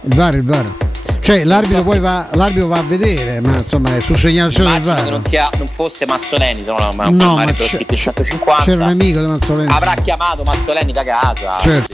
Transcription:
0.12 kick, closed hi-hat, struck metal
0.26 closed hi-hat
0.33 closed hi-hat
0.53 snare
0.67 closed hi-hat
0.81 kick
0.95 closed hi-hat, open hi-hat
1.09 kick
1.23 closed hi-hat
1.37 closed hi-hat
1.51 open hi-hat
1.64 snare, struck metal
1.92 kick, closed hi-hat
2.06 closed hi-hat
2.34 kick, closed hi-hat
2.48 closed hi-hat, struck metal
2.62 closed hi-hat
2.76 snare
2.89 closed hi-hat
3.03 kick, closed hi-hat
3.17 closed hi-hat, struck metal
3.45 kick, open hi-hat
3.47 kick
3.50 kick
3.52 kick
3.54 kick
3.56 kick, closed hi-hat
3.73 kick, closed hi-hat
3.87 snare
4.01 struck metal
4.14 kick, closed hi-hat
4.56 kick, closed hi-hat
4.70 closed hi-hat, struck metal
4.84 closed hi-hat
4.87 closed hi-hat
4.91 closed hi-hat
4.94 snare, closed hi-hat
4.98 closed hi-hat
5.05 closed hi-hat
5.08 closed hi-hat
5.12 closed hi-hat
5.25 kick, closed hi-hat
5.46 open hi-hat
5.53 kick, struck metal
5.67 closed hi-hat
5.95 open hi-hat
6.02 open hi-hat
6.09 snare, open hi-hat
6.16 open hi-hat
6.23 struck metal
6.37 kick, closed hi-hat
6.51 closed hi-hat
6.55 closed hi-hat
6.60 closed hi-hat
6.78 kick, closed hi-hat, struck metal
6.92 closed hi-hat
7.06 closed hi-hat
7.20 snare
7.34 closed hi-hat
7.48 kick, closed hi-hat, struck metal
7.51 struck metal
7.55 struck metal
7.58 struck metal
7.62 struck metal
7.65 struck metal
7.68 struck metal
7.72 struck metal
7.89 kick, open hi-hat
8.03 closed hi-hat
8.17 kick, closed hi-hat
8.31 snare, struck metal
8.59 kick, closed hi-hat
8.73 closed hi-hat
9.00 kick, closed hi-hat, struck metal
9.14 closed hi-hat
9.28 closed hi-hat
9.35 closed hi-hat
9.42 snare, closed hi-hat
9.49 closed hi-hat
9.56 closed hi-hat
9.70 kick, closed hi-hat
9.84 open hi-hat, struck metal
9.98 kick
10.12 closed hi-hat
10.26 closed hi-hat
10.46 open hi-hat
10.53 snare, struck metal
10.81 kick, closed hi-hat
10.95 closed hi-hat
11.23 kick, closed hi-hat
11.37 closed hi-hat, struck metal
11.50 closed hi-hat
11.53 closed hi-hat
11.55 closed hi-hat
11.57 closed hi-hat
11.60 closed hi-hat
11.62 snare, closed hi-hat
11.68 snare
11.71 snare
11.75 snare
11.78 snare, closed hi-hat
11.82 snare

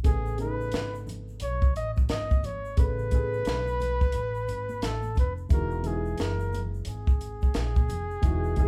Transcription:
0.03 A1 C#3 A3 B3 G#4, kick, closed hi-hat, shaker
0.26 shaker
0.37 C#3 A3 B3 D#4 B4, closed hi-hat, high conga, shaker
0.61 shaker
0.72 G#1, snare, closed hi-hat, shaker
0.95 shaker
1.07 closed hi-hat, high conga, low conga, shaker
1.28 shaker
1.40 B1 C#5, closed hi-hat, shaker
1.62 kick, shaker
1.75 A1 D#5, closed hi-hat, shaker
1.97 kick, high conga, shaker
2.09 G#1 D#5, snare, closed hi-hat, shaker
2.31 kick, high conga, shaker
2.43 C#5, closed hi-hat, low conga, shaker
2.65 shaker
2.77 A1 C#3 A3 B3 B4, kick, closed hi-hat, shaker
2.99 shaker
3.11 C#3 A3 B3 G#4, kick, closed hi-hat, high conga, shaker
3.33 shaker
3.45 B1, snare, closed hi-hat, shaker
3.67 shaker
3.80 closed hi-hat, high conga, low conga, shaker
4.01 kick, shaker
4.12 A1, closed hi-hat, shaker
4.35 shaker
4.48 G#1, closed hi-hat, shaker
4.69 high conga, shaker
4.82 A1 A4, snare, closed hi-hat, shaker
5.03 high conga, shaker
5.15 F1 B4, kick, closed hi-hat, low conga, shaker
5.37 shaker
5.49 E1 E3 G#3 D#4 F#4 A#4, kick, closed hi-hat, shaker
5.71 shaker
5.83 E3 G#3 D#4 F#4, closed hi-hat, high conga, shaker
5.87 G#4
5.93 G#4
6.06 shaker
6.18 F#1 A#4, snare, closed hi-hat, shaker
6.40 shaker
6.53 closed hi-hat, high conga, low conga, shaker
6.74 shaker
6.85 G#1, closed hi-hat, shaker
6.89 G#4
7.07 kick, shaker
7.21 closed hi-hat, shaker
7.42 muted upright bass stroke, kick, high conga, shaker
7.54 A#1, snare, closed hi-hat, shaker
7.76 kick, high conga, shaker
7.89 F1, closed hi-hat, low conga, shaker
8.11 shaker
8.22 E1 E3 G#3 D#4 F#4, kick, closed hi-hat, shaker
8.44 shaker
8.56 E3 G#3 D#4 G#4, kick, closed hi-hat, high conga, shaker

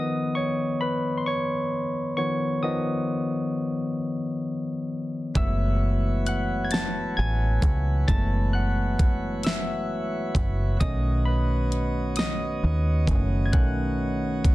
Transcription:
Already playing: D#3 F3 B3 D#5 D#6
0.35 C#5 C#6
0.81 B4 B5
1.18 C6
1.26 C#5 C#6
2.17 D#3 F3 B3 C#5 C#6
2.63 D#3 F3 B3 D#5 D#6
5.35 F#1 E3 F#3 G#3 A3 B3 E4 F#4 B4 C#5 E5 E6, kick, closed hi-hat
6.26 F#5 F#6, closed hi-hat
6.65 G#6
6.71 A5 A6, snare, closed hi-hat
7.17 A1 G#5 G#6
7.62 C#2, kick, closed hi-hat
8.08 F#1 E3 G#3 A3 B3 A5 A6, kick, closed hi-hat
8.53 F#5 F#6
8.99 kick, closed hi-hat
9.43 E5 E6, snare, closed hi-hat
10.35 F#1, kick, closed hi-hat
10.79 B1 D#3 A3 B3 C#4 F#4 D#5 D#6, kick, closed hi-hat
11.25 B4 B5
11.72 closed hi-hat
12.16 D#5 D#6, snare, closed hi-hat
12.64 D#2
13.07 F#1 D#3 A3 C#4, kick, closed hi-hat
13.46 G#6
13.53 B1 D#3 A3 C#4 F#5 F#6, kick, closed hi-hat
14.45 kick, closed hi-hat

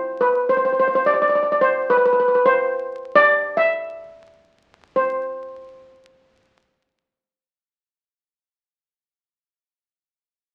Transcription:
0.21 B4
0.49 C5
0.57 C5
0.65 C5
0.73 C5
0.80 C5
0.88 C5
0.95 C5
1.06 D5
1.14 D5
1.22 D5
1.29 D5
1.35 D5
1.43 D5
1.52 D5
1.61 C5
1.90 B4
1.97 B4
2.06 B4
2.13 B4
2.20 B4
2.28 B4
2.35 B4
2.46 C5
3.15 D5
3.57 E5
4.96 C5

